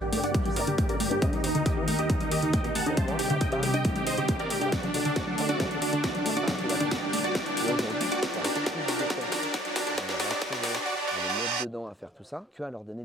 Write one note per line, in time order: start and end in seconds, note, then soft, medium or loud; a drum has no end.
0.00 1.20 G2 medium
0.00 1.19 D3 medium
0.00 2.94 A#3 medium
0.00 4.69 G4 medium
0.00 0.09 G4 loud
0.00 0.10 G4 medium
0.00 1.20 D5 medium
0.00 riser medium
0.13 0.20 A3 medium
0.13 0.21 G4 medium
0.13 open hi-hat loud
0.23 0.31 D4 medium
0.23 0.32 D5 medium
0.23 0.32 F#5 loud
0.23 closed hi-hat medium
0.34 0.44 G3 medium
0.34 0.43 G4 medium
0.34 kick loud
0.34 closed hi-hat medium
0.45 0.50 G3 medium
0.45 0.54 G4 medium
0.45 closed hi-hat soft
0.56 0.61 G4 medium
0.56 0.65 A#4 medium
0.56 0.65 D5 medium
0.56 open hi-hat loud
0.67 0.78 D3 medium
0.67 0.76 G4 medium
0.67 closed hi-hat medium
0.78 0.86 A3 medium
0.78 0.87 G4 medium
0.78 kick loud
0.78 closed hi-hat medium
0.89 0.96 G4 medium
0.89 0.98 A#4 medium
0.89 0.98 D5 loud
0.89 closed hi-hat soft
1.00 1.07 A3 medium
1.00 1.08 G4 medium
1.00 open hi-hat loud
1.11 1.18 D4 medium
1.11 1.19 G4 medium
1.11 closed hi-hat medium
1.22 2.96 D#2 medium
1.22 2.96 D#3 medium
1.22 1.32 G3 loud
1.22 1.30 G4 medium
1.22 2.96 A#4 medium
1.22 1.30 D#5 loud
1.22 kick loud
1.22 closed hi-hat medium
1.33 1.37 G3 medium
1.33 1.41 D#4 medium
1.33 closed hi-hat soft
1.44 1.52 D#4 medium
1.44 1.48 G4 medium
1.44 open hi-hat loud
1.55 1.65 D3 medium
1.55 1.63 D#4 medium
1.55 closed hi-hat soft
1.66 1.73 A3 medium
1.66 1.74 G4 medium
1.66 1.74 D#5 medium
1.66 kick loud
1.66 closed hi-hat medium
1.77 1.85 D#4 medium
1.77 1.84 G4 loud
1.88 1.95 A3 medium
1.88 1.96 D#4 medium
1.88 open hi-hat loud
1.99 2.06 D4 medium
1.99 2.07 G4 medium
1.99 2.07 D#5 loud
1.99 closed hi-hat medium
2.10 2.19 G3 medium
2.10 2.18 D#4 medium
2.10 kick loud
2.10 closed hi-hat medium
2.21 2.25 G3 medium
2.21 2.29 D#4 medium
2.21 closed hi-hat soft
2.31 2.36 G4 medium
2.31 2.40 G4 medium
2.31 2.40 D#5 medium
2.31 open hi-hat loud
2.42 2.53 D3 medium
2.42 2.51 D#4 medium
2.42 closed hi-hat soft
2.53 2.61 A3 medium
2.53 2.62 D#5 medium
2.53 2.62 G5 medium
2.53 kick loud
2.53 closed hi-hat medium
2.64 2.73 D#4 medium
2.64 2.72 G4 medium
2.64 closed hi-hat soft
2.75 2.83 A3 medium
2.75 2.84 F#5 medium
2.75 2.84 A5 medium
2.75 open hi-hat loud
2.86 2.94 D4 medium
2.86 2.95 D#4 medium
2.86 closed hi-hat soft
2.97 4.71 C2 medium
2.97 4.71 C3 medium
2.97 3.07 G3 loud
2.97 4.71 G3 medium
2.97 4.71 D#4 medium
2.97 3.06 C5 medium
2.97 3.06 A5 loud
2.97 kick loud
2.97 closed hi-hat medium
3.08 3.13 G3 medium
3.08 3.17 G4 medium
3.08 closed hi-hat soft
3.19 3.23 G4 medium
3.19 3.27 G4 medium
3.19 open hi-hat loud
3.30 3.40 D3 medium
3.30 3.38 G4 medium
3.30 closed hi-hat soft
3.41 3.48 A3 medium
3.41 3.49 D#5 medium
3.41 3.49 G5 medium
3.41 kick loud
3.41 closed hi-hat medium
3.52 3.59 G4 loud
3.52 3.60 G4 medium
3.52 closed hi-hat soft
3.63 3.70 A3 medium
3.63 3.71 G4 medium
3.63 open hi-hat loud
3.74 3.81 D4 medium
3.74 3.82 D#5 medium
3.74 3.82 G5 medium
3.74 closed hi-hat medium
3.85 3.95 G3 loud
3.85 3.93 G4 medium
3.85 kick loud
3.85 closed hi-hat medium
3.96 4.00 G3 medium
3.96 4.04 G4 medium
3.96 closed hi-hat soft
4.07 4.11 G4 medium
4.07 4.15 C5 medium
4.07 4.15 D#5 medium
4.07 open hi-hat loud
4.18 4.28 D3 medium
4.18 4.26 G4 medium
4.18 closed hi-hat soft
4.28 4.36 A3 medium
4.28 4.37 G4 medium
4.28 kick loud
4.28 closed hi-hat medium
4.39 4.47 G4 loud
4.39 4.48 A#4 medium
4.39 4.48 D5 loud
4.39 closed hi-hat soft
4.50 4.58 A3 medium
4.50 4.59 G4 medium
4.50 open hi-hat loud
4.61 4.69 D4 medium
4.61 4.70 G4 medium
4.61 closed hi-hat medium
4.72 6.46 D2 medium
4.72 8.19 D3 medium
4.72 4.82 F#3 medium
4.72 6.46 A3 medium
4.72 6.46 F#4 medium
4.72 4.81 F#4 medium
4.72 6.46 A4 medium
4.72 4.81 D5 loud
4.72 kick loud
4.72 snare medium
4.72 closed hi-hat medium
4.83 4.88 F#3 medium
4.83 4.92 D4 medium
4.83 closed hi-hat soft
4.94 5.03 D4 medium
4.94 4.99 F#4 medium
4.94 open hi-hat loud
5.05 5.16 D3 medium
5.05 5.13 D4 medium
5.05 closed hi-hat soft
5.16 5.23 A3 medium
5.16 5.24 F#4 medium
5.16 5.24 D5 medium
5.16 kick loud
5.16 snare soft
5.16 closed hi-hat medium
5.27 5.32 F#3 medium
5.27 5.35 D4 medium
5.38 5.45 A3 medium
5.38 5.46 D4 medium
5.38 open hi-hat loud
5.49 5.56 D4 medium
5.49 5.57 F#4 medium
5.49 5.57 D5 medium
5.49 closed hi-hat soft
5.60 5.70 F#3 medium
5.60 5.68 F#4 medium
5.60 5.68 D5 medium
5.60 kick loud
5.60 snare medium
5.60 closed hi-hat medium
5.71 5.75 F#3 medium
5.71 5.79 D4 medium
5.71 closed hi-hat soft
5.82 5.90 D4 medium
5.82 5.86 F#4 medium
5.82 open hi-hat loud
5.93 6.03 D3 medium
5.93 6.01 D4 medium
5.93 closed hi-hat medium
6.04 6.11 A3 medium
6.04 6.12 F#4 medium
6.04 6.12 D5 medium
6.04 kick loud
6.04 snare medium
6.04 closed hi-hat medium
6.15 6.19 F#3 medium
6.15 6.23 D4 medium
6.15 closed hi-hat soft
6.26 6.33 A3 medium
6.26 6.34 D4 medium
6.26 open hi-hat loud
6.37 6.44 D4 medium
6.37 6.45 F#4 medium
6.37 6.45 D5 medium
6.37 closed hi-hat medium
6.48 8.21 G2 medium
6.48 6.57 F#3 loud
6.48 9.94 A#3 medium
6.48 6.56 F#4 medium
6.48 10.82 G4 medium
6.48 6.56 D5 loud
6.48 8.21 D5 medium
6.48 kick loud
6.48 snare medium
6.48 closed hi-hat medium
6.58 6.63 F#3 medium
6.58 6.67 D4 medium
6.58 closed hi-hat soft
6.69 6.78 D4 medium
6.69 6.74 F#4 medium
6.69 open hi-hat loud
6.80 6.91 D3 medium
6.80 6.89 D4 medium
6.80 closed hi-hat medium
6.91 6.99 A3 medium
6.91 7.00 F#4 medium
6.91 7.00 D5 medium
6.91 kick loud
6.91 snare medium
6.91 closed hi-hat medium
7.02 7.07 F#3 medium
7.02 7.11 D4 medium
7.13 7.21 A3 medium
7.13 7.21 D4 medium
7.13 open hi-hat loud
7.24 7.31 D4 medium
7.24 7.32 F#4 medium
7.24 7.32 D5 medium
7.24 closed hi-hat soft
7.35 7.45 F#3 loud
7.35 7.43 F#4 medium
7.35 7.43 D5 medium
7.35 kick loud
7.35 snare medium
7.35 closed hi-hat medium
7.46 7.50 F#3 medium
7.46 7.54 D4 medium
7.46 closed hi-hat soft
7.57 7.65 D4 medium
7.57 7.61 F#4 medium
7.57 open hi-hat loud
7.68 7.78 D3 medium
7.68 7.76 D4 medium
7.68 closed hi-hat medium
7.79 7.86 A3 medium
7.79 7.87 F#4 medium
7.79 7.87 D5 medium
7.79 kick loud
7.79 snare medium
7.79 closed hi-hat medium
7.90 7.94 F#3 medium
7.90 7.98 D4 medium
7.90 closed hi-hat soft
8.01 8.08 A3 medium
8.01 8.09 D4 medium
8.01 open hi-hat loud
8.12 8.19 D4 medium
8.12 8.20 F#4 medium
8.12 8.20 D5 medium
8.12 closed hi-hat medium
8.23 9.96 D#2 medium
8.23 9.96 D#3 medium
8.23 8.32 F#3 loud
8.23 8.31 F#4 medium
8.23 9.96 A#4 medium
8.23 8.31 D5 loud
8.23 kick loud
8.23 snare medium
8.23 closed hi-hat medium
8.34 8.38 F#3 medium
8.34 8.42 D4 medium
8.34 closed hi-hat soft
8.44 8.53 D4 medium
8.44 8.49 F#4 medium
8.44 snare medium
8.44 open hi-hat loud
8.55 8.65 D3 medium
8.55 8.64 D4 medium
8.55 closed hi-hat medium
8.66 8.76 F#3 loud
8.66 8.75 F#4 medium
8.66 8.75 D5 loud
8.66 kick loud
8.66 snare medium
8.66 closed hi-hat medium
8.77 8.82 F#3 medium
8.77 8.86 D4 medium
8.88 8.97 D4 medium
8.88 8.93 F#4 medium
8.88 snare medium
8.88 open hi-hat loud
8.99 9.09 D3 medium
8.99 9.08 D4 medium
8.99 closed hi-hat medium
9.10 9.20 F#3 medium
9.10 9.19 F#4 medium
9.10 9.19 D5 loud
9.10 kick loud
9.10 snare medium
9.10 closed hi-hat medium
9.21 9.26 F#3 medium
9.21 9.30 D4 medium
9.21 closed hi-hat soft
9.32 9.40 D4 medium
9.32 9.37 F#4 medium
9.32 snare medium
9.32 open hi-hat loud
9.43 9.52 D3 medium
9.43 9.51 D4 medium
9.43 closed hi-hat medium
9.54 9.64 F#3 loud
9.54 9.62 F#4 medium
9.54 9.62 D5 loud
9.54 kick loud
9.54 snare medium
9.54 closed hi-hat medium
9.65 9.69 F#3 medium
9.65 9.73 D4 medium
9.65 closed hi-hat soft
9.76 9.84 D4 medium
9.76 9.80 F#4 medium
9.76 snare medium
9.76 open hi-hat loud
9.87 9.96 D3 medium
9.87 9.95 D4 medium
9.87 closed hi-hat medium
9.98 10.85 C2 medium
9.98 10.85 C3 medium
9.98 10.08 F#3 loud
9.98 10.85 G3 medium
9.98 10.85 D#4 medium
9.98 10.06 F#4 medium
9.98 10.06 D5 loud
9.98 kick loud
9.98 snare loud
9.98 closed hi-hat medium
10.09 10.13 F#3 medium
10.09 10.17 D4 medium
10.09 snare medium
10.09 closed hi-hat soft
10.20 10.30 F#3 loud
10.20 10.28 F#4 medium
10.20 10.28 D5 loud
10.20 snare medium
10.20 open hi-hat loud
10.31 10.35 F#3 medium
10.31 10.39 D4 medium
10.31 snare medium
10.31 closed hi-hat medium
10.42 10.51 F#3 loud
10.42 10.50 F#4 medium
10.42 10.50 D5 loud
10.42 kick loud
10.42 snare medium
10.42 closed hi-hat medium
10.53 10.57 F#3 medium
10.53 10.61 D4 medium
10.53 snare medium
10.53 closed hi-hat soft
10.63 10.73 F#3 loud
10.63 10.72 F#4 medium
10.63 10.72 D5 loud
10.63 snare loud
10.63 open hi-hat loud
10.74 10.79 F#3 medium
10.74 10.83 D4 medium
10.74 snare medium
10.74 closed hi-hat medium
10.85 10.94 F#4 medium
10.85 10.94 D5 loud
10.85 reverse cymbal medium
10.96 11.05 D4 medium
11.07 11.16 F#4 medium
11.07 11.16 D5 loud
11.18 11.27 D4 medium
11.29 11.38 F#4 medium
11.29 11.38 D5 loud
11.40 11.49 D4 medium
11.51 11.59 F#4 medium
11.51 11.59 D5 loud
11.62 11.65 D4 medium